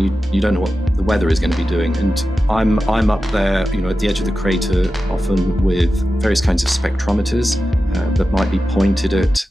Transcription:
Already playing: 808-style bass C2, ambient pad A#3 D4 E4 C5
0.23 closed hi-hat
0.66 closed hi-hat
0.87 808-style bass C2, kick
1.09 closed hi-hat
1.30 808-style bass C2, kick, closed hi-hat
1.52 clap, closed hi-hat
1.94 closed hi-hat
2.37 808-style bass F1, ambient pad G3 F4 A4, kick, closed hi-hat
2.80 closed hi-hat
3.02 808-style bass F1, kick, closed hi-hat
3.23 clap, closed hi-hat
3.66 closed hi-hat
4.09 closed hi-hat
4.30 808-style bass E1
4.52 808-style bass F1, closed hi-hat
4.73 808-style bass F1, kick, closed hi-hat, open hi-hat
4.84 closed hi-hat
4.95 clap, closed hi-hat
5.37 closed hi-hat
5.59 808-style bass F1, kick
5.80 808-style bass C2, ambient pad A#3 D4 E4 C5, kick, closed hi-hat
6.23 closed hi-hat
6.45 808-style bass C2, kick, closed hi-hat
6.66 clap, closed hi-hat
7.09 closed hi-hat
7.52 closed hi-hat
7.73 808-style bass C2, kick
7.95 closed hi-hat
8.16 808-style bass C2, kick, closed hi-hat
8.38 clap, closed hi-hat
8.80 closed hi-hat
9.23 808-style bass F1, ambient pad G3 E4 F4 A4, kick, closed hi-hat

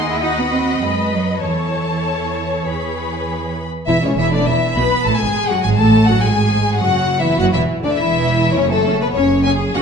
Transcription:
Already playing: double bass section D#2, violin section G#4 F#5 C6, viola section D#5
0.08 cello section E4
0.21 cello section D#4, violin section F#4 F#5 B5
0.39 cello section B3
0.52 cello section C4
0.81 double bass section F#2, cello section G#3, violin section B4 D#5
1.13 cello section F#3
1.41 double bass section E2, cello section E3, violin section A4 C#5 A5, viola section C#5
2.66 double bass section E2, violin section G#4 B4 B5
3.87 double bass section E1, cello section E2, viola section E3, violin section E4 E5
4.02 cello section C#2, viola section C#3, violin section C#4 C#5
4.17 double bass section E1, cello section E2, viola section E3, violin section E4 E5
4.32 cello section D2, viola section D3, violin section D4 D5
4.46 double bass section E1, cello section E2, viola section E3, violin section E4 E5
4.76 double bass section B1, cello section B2, viola section B3, violin section B4 B5
5.05 double bass section A1, cello section A2, viola section A3, violin section A4 A5
5.19 double bass section G#1, cello section G#2, viola section G#3, violin section G#5
5.23 violin section G#4
5.49 cello section F#2, viola section F#3, violin section F#4 F#5
5.63 double bass section G#1, cello section G#2, viola section G#3, violin section G#5
5.68 violin section G#4
5.76 double bass section A1, viola section A3, violin section A5
5.80 cello section A2, violin section A4
6.07 cello section F#2, viola section F#3, violin section F#4 F#5
6.22 double bass section G#1, cello section G#2, viola section G#3, violin section G#4 G#5
6.78 double bass section F#1, cello section F#2, viola section F#3, violin section F#4 F#5
7.19 cello section E2, viola section E3, violin section E4 E5
7.38 double bass section F#1, cello section F#2, viola section F#3, violin section F#4 F#5
7.53 double bass section E1, cello section E2, viola section E3, violin section E4 E5
7.83 cello section D2, viola section D3, violin section D4 D5
7.97 double bass section E1, cello section E2, viola section E3, violin section E4 E5
8.54 cello section F#2, viola section C#4, violin section C#4 C#5
8.58 double bass section F#1
8.71 violin section A3 A4
8.87 viola section C#4
9.02 violin section B3 B4
9.14 double bass section F#1, cello section F#2, viola section C#4, violin section C#5
9.18 violin section C#4
9.44 viola section C#4, violin section G#4 G#5
9.75 double bass section F#1, cello section F#2, viola section C#4, violin section F#4 F#5

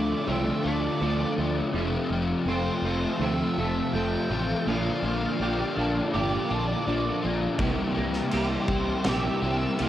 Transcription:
Already playing: fingered electric bass D2, overdriven electric guitar D3 F3 A3 D4 F4, clean electric guitar F3 C4, lead electric guitar D5
0.27 fingered electric bass C2, overdriven electric guitar D3 F3 A3 D4 F4, clean electric guitar C4, lead electric guitar E5
0.63 fingered electric bass D2, overdriven electric guitar A3 D4 F4, lead electric guitar D5
1.00 fingered electric bass D2, overdriven electric guitar D3 F3 A3 D4 F4, clean electric guitar F3
1.38 fingered electric bass D2, clean electric guitar F3, overdriven electric guitar A3 D4 F4
1.74 fingered electric bass F1, overdriven electric guitar F2 C3 F3 A3 C4 F4
2.10 fingered electric bass F1, overdriven electric guitar A3 C4 F4
2.14 overdriven electric guitar F3
2.45 fingered electric bass F1, overdriven electric guitar C3 F3, lead electric guitar C5
2.50 overdriven electric guitar A3 C4 F4
2.82 fingered electric bass F1, overdriven electric guitar F4
2.87 overdriven electric guitar F3 A3 C4
3.19 fingered electric bass D2, overdriven electric guitar F2 C3 F3 A3 C4 F4, lead electric guitar E5
3.57 fingered electric bass F1, overdriven electric guitar F3 A3 C4 F4
3.92 fingered electric bass F1, overdriven electric guitar C3 F3 A3, lead electric guitar G5
3.96 overdriven electric guitar C4 F4
4.30 fingered electric bass A1, overdriven electric guitar F3 A3 C4 F4
4.67 fingered electric bass A#1, overdriven electric guitar A#2 D3 F3 A#3 D4 F4, clean electric guitar F3, lead electric guitar F5
5.02 fingered electric bass A#1, overdriven electric guitar D4 F4
5.07 overdriven electric guitar A#3
5.39 fingered electric bass A#1, overdriven electric guitar A#2 D3 F3 A#3, clean electric guitar G4
5.43 overdriven electric guitar D4 F4
5.77 fingered electric bass A#1, overdriven electric guitar F3 A#3 D4 F4
6.13 fingered electric bass G1, overdriven electric guitar A#2 D3 F3 A#3 D4 F4, clean electric guitar G4, lead electric guitar D5
6.49 fingered electric bass A#1, overdriven electric guitar A#3 D4 F4
6.86 fingered electric bass A#1, overdriven electric guitar A#2 D3 F3 A#3 D4 F4, clean electric guitar F3
7.22 fingered electric bass A#1, overdriven electric guitar A#3 D4 F4
7.59 fingered electric bass C2, overdriven electric guitar C3 G3 A#3 E4 G4, clean electric guitar E3, kick, crash
7.94 fingered electric bass C2, overdriven electric guitar A#3 E4 G4
8.13 snare
8.31 fingered electric bass C2, overdriven electric guitar C3 G3 A#3 E4 G4, crash
8.37 lead electric guitar C5
8.68 fingered electric bass C2, overdriven electric guitar G3 A#3 E4 G4, clean electric guitar C4, kick
9.04 fingered electric bass A#1, overdriven electric guitar C3 G3 A#3 E4 G4, snare, crash
9.10 lead electric guitar E5
9.42 fingered electric bass C2, overdriven electric guitar A#3 E4 G4, clean electric guitar C4
9.78 fingered electric bass C2, overdriven electric guitar C3 G3 A#3 E4 G4, lead electric guitar G5, crash
9.82 clean electric guitar E3

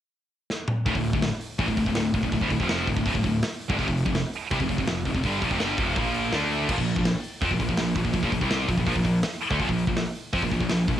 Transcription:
0.50 snare
0.68 mid tom
0.86 picked electric bass D1, distorted electric guitar D2 A2, kick, open hi-hat
0.95 picked electric bass D1, distorted electric guitar D2 A2, kick
1.04 open hi-hat
1.13 picked electric bass D1, distorted electric guitar D2 A2, kick
1.22 snare, open hi-hat
1.41 open hi-hat
1.58 picked electric bass A1, distorted electric guitar A2 E3, kick, open hi-hat
1.67 picked electric bass D1, distorted electric guitar D2 A2, kick
1.77 picked electric bass D1, distorted electric guitar D2 A2, kick, open hi-hat
1.86 picked electric bass D1, distorted electric guitar D2 A2, kick
1.95 picked electric bass D1, distorted electric guitar D2 A2, snare, open hi-hat
2.14 picked electric bass D1, distorted electric guitar D2 A2, kick, open hi-hat
2.23 picked electric bass D1, distorted electric guitar D2 A2, kick
2.32 picked electric bass D1, distorted electric guitar D2 A2, kick, open hi-hat
2.41 picked electric bass D1, distorted electric guitar D2 A2, kick
2.50 picked electric bass D1, distorted electric guitar D2 A2, kick, open hi-hat
2.60 picked electric bass F1, distorted electric guitar F2 C3 F3, kick
2.69 snare, open hi-hat
2.87 picked electric bass D1, distorted electric guitar D2 A2, kick, open hi-hat
2.96 picked electric bass D1, distorted electric guitar D2 A2, kick
3.06 picked electric bass D1, distorted electric guitar D2 A2, kick, open hi-hat
3.14 picked electric bass D1, distorted electric guitar D2 A2, kick
3.23 picked electric bass D1, distorted electric guitar D2 A2, kick, open hi-hat
3.43 snare, open hi-hat
3.61 open hi-hat
3.68 picked electric bass G1, distorted electric guitar G2 D3, kick
3.78 picked electric bass F1, distorted electric guitar F2 C3, kick, open hi-hat
3.87 picked electric bass F1, distorted electric guitar F2 C3, kick
3.97 open hi-hat
4.05 picked electric bass F1, distorted electric guitar F2 C3, kick
4.15 snare, open hi-hat
4.33 open hi-hat
4.51 picked electric bass C2, distorted electric guitar C3 G3, kick, open hi-hat
4.60 picked electric bass F1, distorted electric guitar F2 C3, kick
4.69 picked electric bass F1, distorted electric guitar F2 C3, kick, open hi-hat
4.78 picked electric bass F1, distorted electric guitar F2 C3, kick
4.87 picked electric bass F1, distorted electric guitar F2 C3, snare, open hi-hat
5.06 picked electric bass F1, distorted electric guitar F2 C3, kick, open hi-hat
5.14 picked electric bass F1, distorted electric guitar F2 C3, kick
5.24 picked electric bass G1, distorted electric guitar G2 D3 G3, kick, open hi-hat
5.42 picked electric bass A#1, distorted electric guitar A#2 F3, kick, open hi-hat
5.51 picked electric bass F1, distorted electric guitar F2 C3, kick
5.60 picked electric bass G1, distorted electric guitar G2 D3 G3, snare, open hi-hat
5.78 picked electric bass F1, distorted electric guitar F2 C3 F3, kick, open hi-hat
5.96 picked electric bass A#1, distorted electric guitar A#2 F3 A#3, kick, open hi-hat
6.14 open hi-hat
6.32 picked electric bass D2, distorted electric guitar D3 A3 D4, snare, open hi-hat
6.51 open hi-hat
6.68 picked electric bass A#1, distorted electric guitar A#2 F3, kick, crash
6.78 picked electric bass A#1, distorted electric guitar A#2 F3, kick
6.87 open hi-hat
6.96 picked electric bass A#1, distorted electric guitar A#2 F3, kick
7.05 snare, open hi-hat
7.24 open hi-hat
7.41 picked electric bass F2, distorted electric guitar F3 C4, kick, open hi-hat
7.51 picked electric bass A#1, distorted electric guitar A#2 F3, kick
7.59 picked electric bass A#1, distorted electric guitar A#2 F3, kick, open hi-hat
7.69 picked electric bass A#1, distorted electric guitar A#2 F3, kick
7.77 picked electric bass A#1, distorted electric guitar A#2 F3, snare, open hi-hat
7.95 picked electric bass A#1, distorted electric guitar A#2 F3, kick, open hi-hat
8.04 picked electric bass A#1, distorted electric guitar A#2 F3, kick
8.13 picked electric bass A#1, distorted electric guitar A#2 F3, kick, open hi-hat
8.23 picked electric bass A#1, distorted electric guitar A#2 F3, kick
8.32 picked electric bass A#1, distorted electric guitar A#2 F3, kick, open hi-hat
8.41 picked electric bass C2, distorted electric guitar C3 G3 C4, kick
8.51 snare, open hi-hat
8.68 picked electric bass A#1, distorted electric guitar A#2 F3, kick, open hi-hat
8.77 picked electric bass A#1, distorted electric guitar A#2 F3, kick
8.86 picked electric bass A#1, distorted electric guitar A#2 F3, kick, open hi-hat
8.95 picked electric bass A#1, distorted electric guitar A#2 F3, kick
9.04 picked electric bass A#1, distorted electric guitar A#2 F3, kick, open hi-hat
9.23 snare, open hi-hat
9.41 open hi-hat
9.51 picked electric bass D2, distorted electric guitar D3 A3, kick
9.59 picked electric bass A#1, distorted electric guitar A#2 F3, kick, open hi-hat
9.69 picked electric bass A#1, distorted electric guitar A#2 F3, kick
9.78 open hi-hat
9.87 picked electric bass A#1, distorted electric guitar A#2 F3, kick
9.97 snare, open hi-hat
10.15 open hi-hat
10.33 picked electric bass F2, distorted electric guitar F3 C4, kick, open hi-hat
10.42 picked electric bass A#1, distorted electric guitar A#2 F3, kick
10.51 picked electric bass A#1, distorted electric guitar A#2 F3, kick, open hi-hat
10.60 picked electric bass A#1, distorted electric guitar A#2 F3, kick
10.69 picked electric bass A#1, distorted electric guitar A#2 F3, snare, open hi-hat
10.88 picked electric bass A#1, distorted electric guitar A#2 F3, kick, open hi-hat

